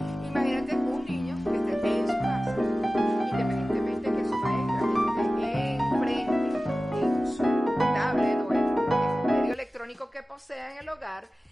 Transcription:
0.00 G#1
0.35 B3 C#4 D#4 E4 F#4
0.71 B3 C#4 D#4 E4 F#4
1.09 F2
1.45 G#3 A#3 D#4 F4 G4
1.72 D5
1.83 G#3 A#3 D#4 F4 G4 D#5
2.09 F5
2.20 C2 G5
2.47 C5
2.57 G#3 A#3 D#4 F4 G4 D#5
2.83 G5
2.94 G#3 A#3 D#4 F4 G4 G#5
3.20 G5
3.32 C2 C3 F5
3.69 G#3 A#3 D#4 F4 G4
4.05 G#3 A#3 D#4 F4 G4
4.32 B5
4.43 C2 C3 C6
4.69 A#5
4.80 G#3 A#3 D#4 F4 G4 C6
4.95 D6
5.08 A#5
5.16 G#3 A#3 D#4 F4 G4 G#5
5.43 F5
5.54 C#2 F#5
5.79 A#5
5.91 B3 C#4 D#4 E4 F#4 G#5
6.16 F#5
6.27 B3 C#4 D#4 E4 F#4
6.32 E5
6.55 D#5
6.65 G#1 C#5
6.92 G#4
7.02 B3 C#4 D#4 E4 F#4
7.39 B3 C#4 D#4 E4 F#4
7.43 G#4 D#5 E5 G#5
7.67 A#4 A#5
7.76 G#1 B5
7.80 B4 F#5 G#5
8.13 B3 C#4 D#4 E4 F#4
8.18 G#4 D#5 E5 G#5
8.50 B3 C#4 D#4 E4 F#4
8.55 G#4 D#5 E5 G#5
8.77 A#4 A#5
8.87 G#1 F#5 G#5 B5
8.91 B4
9.24 B3 C#4 D#4 E4 F#4
9.28 G#4 D#5 E5 G#5

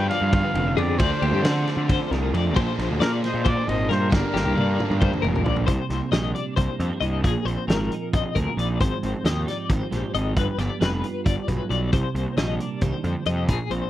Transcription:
Already playing: G2 D3 F3 B3 D4 G#4 B4
0.09 F4 D5 F5, snare, ride
0.21 G2
0.33 D3 B4, kick, ride
0.54 F1 D4, ride
0.68 F4
0.77 F2 B3 G#4 D5, ride
0.98 D2 D3 F3 A3 C5 D5, kick, ride
1.03 D4
1.22 D2 A#3 G4, ride
1.32 G2 C4
1.44 D3 G#4 D5, snare, ride
1.67 F4, snare, ride
1.77 D3
1.89 C5, kick, ride
2.11 C2 D4 A#4, snare, ride
2.23 F4
2.34 F2 C4 D5, ride
2.55 A#1 A#2 F3 G#3 C5, kick, ride
2.59 D4
2.79 A#1 A#3, snare, ride
2.90 D2
3.00 A#2 G#4 A#4 D5, snare, ride
3.22 C5 D#5, snare, ride
3.34 A#2
3.45 A#2 C5 D5, kick, ride
3.68 G#1 D#5, ride
3.89 G2 A#3 A#4 C5, snare, ride
4.11 G1 G2 D3 G3 A#3 A#4 D5, kick, snare
4.15 D4
4.34 G1 A#3 G4, snare
4.45 C2
4.55 G2 D5, high tom
4.60 F4
4.80 F4, mid tom
4.90 G2, mid tom
5.01 G2 C5, kick, mid tom
5.13 mid tom
5.22 F1 G#2 A#4, mid tom
5.36 floor tom
5.44 A#1 A#2 D5, floor tom
5.56 floor tom
5.67 C2 C3 C5, kick, closed hi-hat
5.90 C2 A#3, snare, closed hi-hat
6.12 A#1 G3 G4 D#5, snare, closed hi-hat
6.25 A#4
6.35 D4 D5, closed hi-hat
6.56 C2 A#3 C5, kick, closed hi-hat
6.79 F2 G2 G4, closed hi-hat
6.93 A#4
7.01 C2 D#5, closed hi-hat
7.05 D4
7.24 A#1 A#2 G#4, kick, closed hi-hat
7.45 A#1 C4 C5, closed hi-hat
7.68 G#1 F3 G#4 A#4, snare, closed hi-hat
7.92 D#4, closed hi-hat
8.13 A#1 C4 D#5, kick, closed hi-hat
8.35 D2 A#2 G#4 A#4, kick, closed hi-hat
8.57 A#1 D#4 D5, closed hi-hat
8.81 G#1 G#2 C5, kick, closed hi-hat
9.03 G#1 C4, closed hi-hat
9.24 D#2 F3 G4 D#5, snare, closed hi-hat
9.47 D#4 D5, snare, closed hi-hat
9.69 G#1 C4 C5, kick, closed hi-hat
9.90 A#1 G#2 G4, snare, closed hi-hat
10.14 G#1 D#4 D#5, closed hi-hat
10.34 G1 G2 B4, kick, closed hi-hat
10.58 G1 B3 D5, snare, closed hi-hat
10.79 F1 G3 B4, snare, closed hi-hat
11.04 F4, closed hi-hat
11.26 G1 G2 D5, kick, closed hi-hat
11.48 B1 G#2 B4, kick, closed hi-hat
11.70 B1 B2 D5, closed hi-hat
11.93 C2 C3 C5, kick, closed hi-hat
12.15 C2 A#3, closed hi-hat
12.37 A#1 G3 G4 D#5, snare, closed hi-hat
12.50 A#4
12.60 D4 D5, closed hi-hat
12.81 C2 D#3 C5, kick, closed hi-hat
13.04 F2 D3, closed hi-hat
13.25 F2 C3 D#5, closed hi-hat
13.48 A#1 A#2 G#4, kick, closed hi-hat
13.70 A#1 C4 C5, closed hi-hat

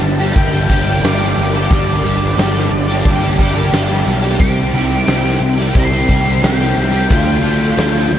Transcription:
Already playing: G2 D3
0.02 G1, muted overdriven electric guitar stroke, snare, open hi-hat
0.19 A#3 D4 G4
0.23 G3
0.36 G1 G5, kick, open hi-hat
0.52 G3 A#3 D4 G4
0.69 G1 G3 A#3 D4, kick, open hi-hat
0.73 G4
0.86 A#3 D4 G4
0.90 G3
1.02 G1 G2 D3 G3 A#3 D4 G4 D5, snare, open hi-hat
1.20 G3 A#3 D4 G4
1.38 G1, open hi-hat
1.54 G3 A#3 D4 G4
1.70 G1 G2 D3 G3 A#3 D4 G4 D5, kick, open hi-hat
2.03 G1 G3 A#3 D4 G4, open hi-hat
2.37 G1 G2 D3 G3 A#3 D4 G4, snare, open hi-hat
2.54 G3 A#3 D4 G4
2.71 G1, muted overdriven electric guitar stroke, open hi-hat
2.88 G3 A#3 D4 G4
3.05 G1, kick, open hi-hat
3.22 G3 A#3 D4 G4
3.39 G1 G3 A#3 D4 G4, kick, open hi-hat
3.54 G3 A#3 D4 G4
3.71 G1 G2 D3 G3 A#3 D4 G4, snare, open hi-hat
3.87 G3 A#3 D4 G4
4.06 B1, open hi-hat
4.21 G3 A#3 D4 G4
4.38 C2 C3 D#3 G3 C4 G4 D6, kick, open hi-hat
4.73 C2 D#3 G3 C4 G4, open hi-hat
5.05 C2 C3 D#3 G3 C4 G4, snare, open hi-hat
5.24 G3 C4 G4
5.40 C2, muted overdriven electric guitar stroke, open hi-hat
5.56 G3 C4 G4
5.75 C2, kick, open hi-hat
5.79 C6
5.92 G3 C4 G4
6.07 C2 D#3 G3 C4 G4, kick, open hi-hat
6.25 G3 C4 G4
6.41 C2 C3 D#3 G3 C4 G4, snare, open hi-hat
6.46 G5
6.58 G3 C4 G4
6.77 C2, open hi-hat
6.92 G3 C4 G4
7.09 D2 D3 A3 D4 F4 G5, kick, open hi-hat
7.42 D2 D3 A3 D4 F4, open hi-hat
7.76 D2 D3 A3 D4 F4, snare, open hi-hat
7.93 D4 F4
7.97 A3
8.10 D2, muted overdriven electric guitar stroke, snare, open hi-hat

